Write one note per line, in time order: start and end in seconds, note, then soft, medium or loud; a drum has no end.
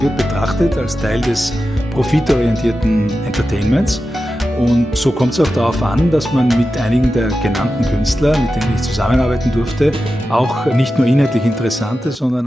0.00 0.15 F#1 medium
0.00 1.77 F#2 medium
0.00 0.18 F#3 medium
0.00 0.45 A3 medium
0.00 0.46 A3 medium
0.00 1.72 A3 medium
0.00 0.71 C#4 medium
0.00 0.72 C#4 medium
0.00 1.73 F#4 medium
0.00 1.74 C#5 medium
0.05 0.19 F#5 medium
0.19 0.68 F#1 loud
0.19 0.97 F#3 medium
0.19 1.83 F#4 medium
0.19 0.60 E5 medium
0.19 clap loud
0.45 1.25 A3 medium
0.45 0.98 A3 medium
0.45 tambourine medium
0.59 0.71 D5 medium
0.72 1.21 F#1 loud
0.72 1.51 C#4 medium
0.72 1.24 C#4 medium
0.72 1.13 C#5 medium
0.72 kick loud
0.98 1.77 F#3 medium
0.98 1.51 A3 medium
0.98 tambourine medium
1.10 1.15 E5 medium
1.22 1.49 A1 medium
1.22 2.04 A3 medium
1.22 2.07 C#4 medium
1.22 1.60 F#5 medium
1.22 clap loud
1.51 1.75 G#1 medium
1.51 2.04 A3 medium
1.51 2.07 C#4 medium
1.51 tambourine medium
1.75 2.26 A1 loud
1.75 3.88 A2 medium
1.75 2.29 E3 medium
1.75 3.83 B3 medium
1.75 3.84 A4 medium
1.75 kick loud
1.79 3.85 C#5 medium
2.02 2.55 B3 medium
2.02 2.56 B3 medium
2.02 2.16 G#5 loud
2.02 tambourine medium
2.15 2.28 F#5 medium
2.28 2.79 A1 medium
2.28 3.08 E3 medium
2.28 3.94 E4 medium
2.28 2.78 E5 loud
2.28 clap loud
2.56 3.35 B3 medium
2.56 3.09 B3 medium
2.56 tambourine medium
2.81 3.31 A1 loud
2.81 3.60 C#4 medium
2.81 3.36 C#4 medium
2.81 3.57 B4 medium
2.81 kick loud
3.09 3.88 E3 medium
3.09 3.61 B3 medium
3.09 tambourine medium
3.35 3.60 C#2 medium
3.35 3.94 B3 medium
3.35 3.94 C#4 medium
3.35 clap loud
3.62 3.86 C#2 medium
3.62 3.94 B3 medium
3.62 3.93 C#4 medium
3.62 tambourine medium
3.86 4.37 D2 medium
3.86 5.99 D3 medium
3.86 4.39 F#3 medium
3.86 5.68 A3 medium
3.86 5.68 F#4 medium
3.86 5.69 D5 medium
3.86 kick loud
4.14 4.67 A3 medium
4.14 4.28 F#5 loud
4.14 tambourine medium
4.28 4.33 E5 medium
4.41 4.89 D2 loud
4.41 5.18 F#3 medium
4.41 6.04 F#4 medium
4.41 4.95 D5 medium
4.41 clap loud
4.67 5.20 A3 medium
4.67 5.45 A3 medium
4.67 tambourine medium
4.92 5.42 D2 loud
4.92 5.70 D4 medium
4.92 5.44 D4 medium
4.92 5.68 A4 medium
4.92 kick loud
5.19 5.98 F#3 medium
5.19 5.71 A3 medium
5.19 tambourine medium
5.45 5.70 F#2 medium
5.45 6.24 A3 medium
5.45 6.04 D4 medium
5.45 clap loud
5.71 5.97 G#1 medium
5.71 5.98 A3 medium
5.71 6.23 A3 medium
5.71 6.03 D4 medium
5.71 5.98 F#4 soft
5.71 5.99 D5 medium
5.71 tambourine medium
5.97 8.09 A2 medium
5.97 6.51 E3 medium
5.97 7.52 B3 medium
5.97 7.53 A4 medium
5.97 7.54 C#5 medium
5.97 kick loud
6.24 6.77 B3 medium
6.24 6.39 A5 loud
6.24 tambourine medium
6.38 6.52 F#5 medium
6.50 7.00 A1 loud
6.50 7.30 E3 medium
6.50 8.61 E4 medium
6.50 7.00 E5 medium
6.50 clap loud
6.77 7.30 B3 medium
6.77 7.56 B3 medium
6.77 tambourine medium
7.04 7.53 A1 loud
7.04 7.56 C#4 medium
7.04 7.82 C#4 medium
7.04 kick loud
7.30 8.09 E3 medium
7.30 7.83 B3 medium
7.30 7.45 G#5 medium
7.30 tambourine medium
7.44 7.57 F#5 medium
7.56 7.81 C#2 medium
7.56 8.06 B3 soft
7.56 8.61 B3 medium
7.56 8.15 C#4 medium
7.56 8.09 A4 soft
7.56 8.10 C#5 medium
7.56 8.06 E5 medium
7.56 clap loud
7.83 8.09 F#1 medium
7.83 8.35 B3 medium
7.83 8.15 C#4 medium
7.83 tambourine medium
8.07 8.58 E1 loud
8.07 10.20 E2 medium
8.07 10.75 E3 medium
8.07 10.15 B3 medium
8.07 10.16 F#4 medium
8.07 10.17 E5 medium
8.07 kick loud
8.34 8.88 B3 medium
8.34 8.88 E4 medium
8.34 8.49 G#5 loud
8.34 clap medium
8.34 tambourine medium
8.48 8.97 F#5 loud
8.62 9.10 E1 loud
8.62 9.40 B3 medium
8.62 10.25 F#4 medium
8.62 clap loud
8.88 9.40 B3 medium
8.88 9.66 E4 medium
8.88 tambourine medium
9.00 9.89 E5 medium
9.14 9.63 E1 loud
9.14 9.67 E4 medium
9.14 9.92 F#4 medium
9.14 kick loud
9.41 10.75 B3 medium
9.41 9.92 B3 medium
9.41 tambourine medium
9.67 9.91 G#1 medium
9.67 10.75 E4 medium
9.67 10.72 E4 medium
9.67 snare medium
9.93 10.18 G#1 medium
9.93 10.45 B3 medium
9.93 10.25 F#4 medium
9.93 snare medium
10.06 snare medium
10.20 12.15 A2 medium
10.44 10.98 B3 medium
10.44 10.58 G#5 loud
10.56 10.70 F#5 medium
10.70 12.15 E4 medium
10.70 11.22 E5 medium
10.99 11.51 B3 medium
11.24 11.77 C#4 medium
11.24 11.99 E5 medium
11.52 12.02 B3 medium
11.78 12.15 C#4 medium
12.03 12.15 B3 medium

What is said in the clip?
wird betrachtet als Teil des profitorientierten Entertainments. Und so kommt es auch darauf an, dass man mit einigen der genannten Künstler, mit denen ich zusammenarbeiten durfte, auch nicht nur inhaltlich interessante, sondern